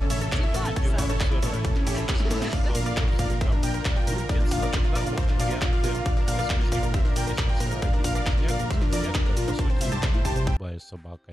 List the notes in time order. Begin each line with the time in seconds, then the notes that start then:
Already playing: C#3 E3 A3 E4 A4
0.10 A1 C#5 E5, open hi-hat, ride, shaker
0.21 A4, closed hi-hat, shaker
0.32 A4 C#5, kick, clap, closed hi-hat, ride, shaker
0.43 E4 C#5 E5, closed hi-hat
0.54 A1 A4, open hi-hat, ride, shaker
0.65 A4, closed hi-hat, shaker
0.76 C#4 A4 C#5, kick, closed hi-hat, ride, shaker
0.87 C#4 E4, closed hi-hat
0.98 A1 E4 C#5, kick, open hi-hat, ride, shaker
1.09 A4 C#5, closed hi-hat, shaker
1.20 E4 C#5, kick, clap, closed hi-hat, ride, shaker
1.31 E4, closed hi-hat
1.43 A1 A4 C#5, open hi-hat, ride, shaker
1.54 A1 E4, closed hi-hat, shaker
1.64 C#4 A4 A5, kick, closed hi-hat, ride, reverse cymbal, shaker
1.76 C#4 E4, clap, closed hi-hat
1.87 A1 E4 G4 C#5, open hi-hat, ride, shaker
1.98 E4 A4, closed hi-hat, shaker
2.09 E4 C#5, kick, clap, closed hi-hat, ride, shaker
2.20 C#4 E4, snare, closed hi-hat
2.31 A2 E4 A4, snare, open hi-hat, ride, shaker
2.42 E4, snare, closed hi-hat, shaker
2.53 D3 F3 A#3 D4 F4 A#4 D5 F5, kick, closed hi-hat, crash, ride, shaker
2.64 D4 A#4, closed hi-hat
2.75 A#1 A#4 F5, open hi-hat, ride, shaker
2.86 A#4 D5 F5, closed hi-hat, shaker
2.97 A#4 D5, kick, clap, closed hi-hat, ride, shaker
3.08 F4 A#4, closed hi-hat
3.19 A#1 A#4 D5 F5, kick, open hi-hat, ride, shaker
3.30 A#1 A#4, closed hi-hat, shaker
3.41 C5 E5 A#5, kick, closed hi-hat, ride, shaker
3.52 D4 A#4, closed hi-hat
3.63 A#1 A#4 D5 G5, open hi-hat, ride, shaker
3.74 A#4, closed hi-hat, shaker
3.85 A#4 D5, kick, clap, closed hi-hat, ride, shaker
3.96 F4 A#4 G5, closed hi-hat
4.07 A#1 A#4, open hi-hat, ride, shaker
4.18 A#4, closed hi-hat, shaker
4.29 D4 A#4 D5, kick, closed hi-hat, ride, shaker
4.40 D4 F4, closed hi-hat
4.51 A#1 F4 F5, kick, open hi-hat, ride, shaker
4.62 A#4 D5, closed hi-hat, shaker
4.73 F4 D5, kick, clap, closed hi-hat, ride, shaker
4.84 F4, closed hi-hat
4.95 A#1 A#4 D5, open hi-hat, ride, shaker
5.06 A#1 F4, closed hi-hat, shaker
5.17 A4 C5 A#5, kick, closed hi-hat, ride, shaker
5.28 D4 F4, clap, closed hi-hat
5.39 A#1 D5 F5, open hi-hat, ride, shaker
5.51 F4 A#4, closed hi-hat, shaker
5.62 F4 D5, kick, clap, closed hi-hat, ride, shaker
5.73 F4 D5 F5, closed hi-hat
5.84 A#1 F4 A#4, open hi-hat, ride, shaker
5.95 F4, closed hi-hat, shaker
6.06 D4 D5 F5, kick, closed hi-hat, ride, shaker
6.17 D4 A#4, closed hi-hat
6.28 A#1 A#4 F5, open hi-hat, ride, shaker
6.39 A#4 D5 F5, closed hi-hat, shaker
6.50 A#4 D5, kick, clap, closed hi-hat, ride, shaker
6.61 F4 A#4, closed hi-hat
6.72 A#1 A#4 D5 F5, kick, open hi-hat, ride, shaker
6.83 A#1 A#4, closed hi-hat, shaker
6.94 C5 E5 A#5, kick, closed hi-hat, ride, shaker
7.05 D4 A#4, closed hi-hat
7.16 A#1 A#4 D5 G5, open hi-hat, ride, shaker
7.27 A#4, closed hi-hat, shaker
7.38 A#4 D5, kick, clap, closed hi-hat, ride, shaker
7.49 F4 A#4 G5, closed hi-hat
7.60 A#1 A#4, open hi-hat, ride, shaker
7.71 A#4, closed hi-hat, shaker
7.82 D4 D5 F5, kick, closed hi-hat, ride, shaker
7.93 D4 A#4, closed hi-hat
8.04 A#1 A#4 F5, kick, open hi-hat, ride, shaker
8.15 A#4 D5 F5, closed hi-hat, shaker
8.26 A#4 D5, kick, clap, closed hi-hat, ride, shaker
8.37 F4 A#4, closed hi-hat
8.48 A#1 A#4 D5 F5, open hi-hat, ride, shaker
8.59 A#1 A#4, closed hi-hat, shaker
8.71 C5 E5 A#5, kick, closed hi-hat, ride, shaker
8.82 D4 A#4, clap, closed hi-hat
8.93 F2 A#4 D5 D6, open hi-hat, ride, shaker
9.04 A#4 A#5, closed hi-hat, shaker
9.15 D4 A#4, kick, clap, closed hi-hat, ride, shaker
9.26 D4 A#4 A#5, closed hi-hat
9.37 A#1 F4 A#4, open hi-hat, ride, shaker
9.48 D4 A#4, closed hi-hat, shaker
9.59 C3 E3 G3 C4 E4 G4 C5 A5, kick, closed hi-hat, ride, shaker
9.70 C4 C5, closed hi-hat
9.81 C2 C5 E5, open hi-hat, ride, shaker
9.92 G4 C5 A5, closed hi-hat, shaker
10.03 C5, kick, clap, closed hi-hat, ride, shaker
10.14 E4 C5, closed hi-hat
10.25 C2 G4 C5 A5, kick, open hi-hat, ride, shaker
10.36 C2 C5, closed hi-hat, shaker
10.47 E5 G5, kick, closed hi-hat, ride, shaker